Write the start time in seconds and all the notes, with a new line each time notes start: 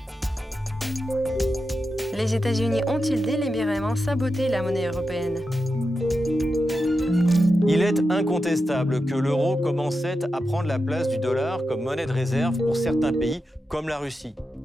0.54 G#2
0.81 C4
1.08 C5
1.35 G4
1.63 C5
1.91 G4
2.18 G#2
2.44 C#4
2.71 C#5
3.00 D#4
3.27 C#5
3.55 D#4
3.83 G#2
4.12 C4
4.38 C5
4.65 G4
4.92 C5
5.20 G4
5.47 C3
5.75 A#3
6.01 A#4
6.26 D#4
6.53 A#4
6.80 D#4
7.08 F3
7.34 G#3
7.62 G#4
7.90 D#4
8.18 G#4
8.45 D#4
8.74 C#3
9.02 C4
9.29 C5
9.58 F4
9.86 C5
10.13 F4
10.41 G#2
10.69 C4
10.96 C5
11.25 G4
11.53 C5
11.80 G4
12.06 C3
12.32 A#3
12.59 A#4
12.88 D#4
13.14 A#4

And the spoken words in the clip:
Les États-Unis ont-ils délibérément saboté la monnaie européenne? Il est incontestable que l'euro commençait à prendre la place du dollar comme monnaie de réserve pour certains pays comme la Russie.